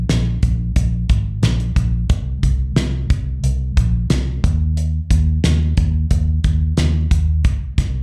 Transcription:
0.09 0.37 A#1 medium
0.09 snare medium
0.09 closed hi-hat medium
0.43 0.70 A#1 medium
0.43 kick medium
0.43 closed hi-hat soft
0.76 1.04 A#1 medium
0.76 kick medium
0.76 closed hi-hat medium
1.09 1.37 G#1 medium
1.09 kick medium
1.09 closed hi-hat medium
1.42 1.70 A#1 medium
1.42 snare medium
1.42 closed hi-hat medium
1.60 closed hi-hat soft
1.76 2.04 A#1 medium
1.76 kick medium
1.76 closed hi-hat medium
2.10 2.37 C2 medium
2.10 kick loud
2.10 closed hi-hat medium
2.43 2.71 C2 medium
2.43 kick medium
2.43 closed hi-hat medium
2.76 3.04 C2 medium
2.76 snare loud
2.76 closed hi-hat medium
3.10 3.38 C2 medium
3.10 kick medium
3.10 closed hi-hat soft
3.43 3.71 C2 medium
3.43 closed hi-hat medium
3.77 4.04 A#1 medium
3.77 kick medium
3.77 closed hi-hat medium
4.10 4.38 C2 medium
4.10 snare medium
4.10 closed hi-hat medium
4.44 4.99 D#2 medium
4.44 kick medium
4.44 closed hi-hat medium
4.77 closed hi-hat medium
5.10 5.38 D#2 medium
5.10 kick medium
5.10 closed hi-hat medium
5.44 5.72 D#2 medium
5.44 snare medium
5.44 closed hi-hat medium
5.77 6.05 D#2 medium
5.77 kick medium
5.77 closed hi-hat medium
6.11 6.39 D#2 medium
6.11 kick medium
6.11 closed hi-hat medium
6.44 6.72 D#2 medium
6.44 kick medium
6.44 closed hi-hat medium
6.77 7.06 D#2 medium
6.77 snare medium
6.77 closed hi-hat medium
7.11 7.45 D#2 medium
7.11 kick medium
7.11 closed hi-hat medium
7.44 7.73 C2 medium
7.44 kick loud
7.44 closed hi-hat medium
7.78 8.02 C2 medium
7.78 kick medium
7.78 snare soft
7.78 closed hi-hat medium

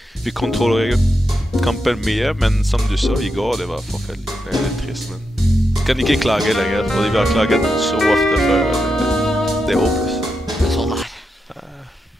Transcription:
0.15 0.50 A#1 medium
0.15 open hi-hat soft
0.41 0.88 C4 soft
0.41 0.89 D#4 soft
0.41 0.89 F4 soft
0.41 0.89 G#4 medium
0.53 0.88 G#1 medium
0.53 closed hi-hat soft
0.90 1.37 F1 medium
0.90 open hi-hat soft
1.29 cross-stick soft
1.29 closed hi-hat soft
1.41 1.53 D#2 soft
1.53 1.65 F2 medium
1.53 1.64 A#3 medium
1.53 1.65 C4 medium
1.53 1.65 F4 medium
1.53 1.65 A#4 medium
1.53 open hi-hat soft
1.66 2.01 A#1 medium
1.66 open hi-hat soft
2.03 2.38 G#1 medium
2.03 closed hi-hat soft
2.41 3.11 G1 medium
2.41 open hi-hat soft
2.78 cross-stick soft
2.78 closed hi-hat soft
3.03 3.14 A#3 medium
3.03 3.14 C4 soft
3.03 3.14 F4 soft
3.03 3.15 G4 medium
3.14 3.85 A#1 medium
3.14 open hi-hat soft
3.53 closed hi-hat soft
3.77 open hi-hat soft
3.88 4.47 G1 medium
3.88 open hi-hat soft
4.27 cross-stick medium
4.27 closed hi-hat soft
4.52 4.63 B1 medium
4.52 4.64 C4 medium
4.52 4.64 D4 soft
4.52 4.64 F4 soft
4.52 4.64 G#4 medium
4.52 snare soft
4.52 open hi-hat soft
4.64 5.35 A#1 medium
4.64 open hi-hat soft
5.01 closed hi-hat soft
5.38 5.96 F1 medium
5.38 open hi-hat soft
5.75 cross-stick medium
5.75 closed hi-hat soft
6.00 6.12 D#3 soft
6.00 6.12 A#3 medium
6.00 6.12 C#4 soft
6.00 6.13 F4 medium
6.00 6.13 G4 medium
6.00 muted upright bass stroke soft
6.00 open hi-hat soft
6.12 6.83 D#2 medium
6.12 open hi-hat soft
6.39 snare medium
6.50 6.86 G3 medium
6.50 6.87 A#3 medium
6.50 closed hi-hat soft
6.86 7.22 A#1 medium
6.86 7.12 C4 medium
6.86 open hi-hat soft
6.91 7.12 G3 medium
7.15 7.48 A#3 medium
7.15 7.48 C#4 medium
7.24 7.59 D2 medium
7.24 cross-stick medium
7.24 closed hi-hat soft
7.49 7.61 A#3 medium
7.49 7.61 C#4 medium
7.49 7.56 C#4 medium
7.49 7.61 F4 medium
7.49 7.56 F4 medium
7.49 7.62 G4 medium
7.49 open hi-hat soft
7.61 8.19 D#2 medium
7.61 7.98 A#3 medium
7.61 7.98 D#4 medium
7.61 open hi-hat soft
7.99 8.40 D#4 medium
7.99 8.40 G4 loud
7.99 closed hi-hat soft
8.24 muted upright bass stroke soft
8.36 9.07 A#1 medium
8.36 8.64 C#4 medium
8.36 8.64 F4 medium
8.36 open hi-hat soft
8.63 10.11 A#3 medium
8.63 10.11 D#4 loud
8.73 cross-stick medium
8.73 closed hi-hat soft
8.98 9.10 A#3 soft
8.98 9.10 C4 medium
8.98 9.11 D#4 soft
8.98 9.11 F#4 medium
8.98 open hi-hat soft
9.10 9.81 G#1 medium
9.10 open hi-hat soft
9.47 closed hi-hat soft
9.72 10.20 A#3 medium
9.72 10.21 C4 medium
9.72 10.21 D#4 medium
9.72 10.21 F#4 medium
9.72 open hi-hat soft
9.85 10.56 D#2 medium
9.85 open hi-hat soft
10.23 cross-stick medium
10.23 closed hi-hat soft
10.47 snare soft
10.59 11.03 D#2 medium
10.59 11.03 A#3 medium
10.59 11.03 C#4 medium
10.59 11.03 F4 medium
10.59 11.03 G4 medium
10.59 open hi-hat soft
10.97 closed hi-hat soft

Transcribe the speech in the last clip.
vi kontrollerer kampen mye, men som du sa, i går det var forferdelig. Det er litt trist, men kan ikke klage lenger. Og de har klaget så ofte før. Det, det er håpløst. det er sånn det er.